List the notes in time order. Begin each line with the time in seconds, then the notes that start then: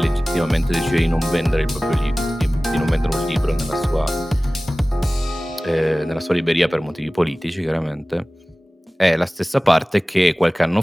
0.03 F3 C4 F4 G#4 D#5, kick, tambourine
0.26 F3 C4 F4 G#4 F5, open hi-hat, tambourine
0.40 tambourine
0.50 kick, tambourine
0.63 high conga
0.74 F3 C4 F4 G#4 G5, open hi-hat, tambourine
0.86 tambourine, high conga
0.98 kick, tambourine
1.21 C4 F4 G#4 D#5, open hi-hat, tambourine
1.34 tambourine
1.45 A#2 A#3 F4 G#4 D#5, kick, tambourine
1.69 open hi-hat, tambourine, high conga
1.82 A#2 A#3 F4 G#4 D#5, tambourine
1.93 A#3 F4 G#4 D#5, kick, tambourine
2.17 A#2 A#3 F4 G#4 F5, open hi-hat, tambourine
2.29 tambourine
2.41 kick, tambourine
2.53 high conga
2.64 A#2 A#3 F4 G#4 G5, open hi-hat, tambourine
2.77 tambourine, high conga
2.88 kick, tambourine
3.12 F3 C4 F4 G#4 D#5, open hi-hat, tambourine
3.25 tambourine
3.36 F3 C4 F4 G#4 D#5, kick, tambourine
3.49 tambourine
3.59 open hi-hat, tambourine, high conga
3.71 F3 C4 F4 G#4 D#5, tambourine
3.84 F3 C4 F4 G#4 D#5, kick, tambourine
4.07 F3 C4 F4 G#4 F5, open hi-hat, tambourine
4.20 tambourine
4.31 kick, tambourine
4.43 tambourine, high conga
4.55 open hi-hat, tambourine
4.67 tambourine, high conga
4.79 kick, tambourine
4.91 F3 C4 F4 G#4 D#5, tambourine
5.02 C4 F4 G#4 D#5, kick, crash, tambourine
5.16 tambourine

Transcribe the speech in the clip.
legittimamente effettivamente decide di non vendere il proprio li- di, di non vendere un libro nella sua, eh, nella sua libreria per motivi politici, chiaramente, è la stessa parte che qualche anno